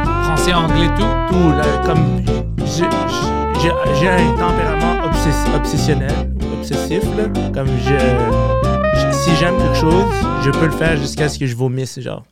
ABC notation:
X:1
M:4/4
L:1/8
Q:"Swing" 1/4=189
K:Gmix
V:1 name="Cor anglais"
F3 E D2 E2 | ^F6 z2 | z E2 F A2 B c- | c _B2 A2 G2 E |
D4 z4 | z8 | z G2 A c c d _e- | _e ^c2 =c2 ^A2 G |
F4 z4 |]
V:2 name="Steel-string acoustic guitar"
[D,F,B,DG] z [D,F,B,DG] [B,DG] [E,^B,D^G] z [E,B,DG] z | [D,A,C^FA] z [D,A,CFA] [CFA] [D,A,CFA] z [D,A,CFA] z | [D,F,B,DG] z [D,F,B,DG] [B,DG] [D,F,B,DG] z [D,F,B,DG] z | [C,G,_B,EG] z [C,G,B,EG] [B,EG] [C,G,B,EG] z [C,G,B,EG] z |
[D,F,B,DG] z [D,F,B,DG] [B,DG] [D,F,B,DG] z [D,F,B,DG] z | [D,F,CDA] z [D,F,CDA] [CDA] [D,F,B,DG] z [D,F,B,DG] z | [C,G,_B,EG] z [C,G,B,EG] [B,EG] [C,G,B,EG] z [C,G,B,EG] z | [^C,E,^A,^CG] z [C,E,A,CG] [A,CG] [C,E,A,CG] z [C,E,A,CG] z |
[D,F,B,DG] z [D,F,B,DG] [B,DG] [D,F,B,DG] z [D,F,B,DG] z |]
V:3 name="Upright bass" clef=bass
G,,,4 E,,,4 | D,,2 C,,2 B,,,2 A,,,2 | G,,,4 D,,4 | C,,4 G,,,4 |
G,,,4 B,,,2 C,,2 | D,,4 G,,,4 | C,,4 _B,,,2 C,,2 | ^C,,4 ^A,,,2 =A,,,2 |
G,,,4 D,,4 |]